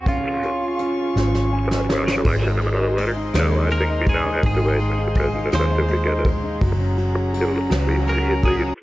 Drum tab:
CC |------------|x-----------|------------|------------|
RD |------------|--x-x-x-x-x-|x-x-x-x-x-x-|x-x-x-x-x-x-|
HH |x-x-x-------|------------|------------|------------|
SD |------oo-ooo|------o-----|------o-----|------o-----|
BD |o-----------|o---------o-|o---o-----o-|o---------o-|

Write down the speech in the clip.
Mm-hmm. But, well, shall I send them another letter? No, I think we now have to wait, Mr. President, until we get a. till we see at least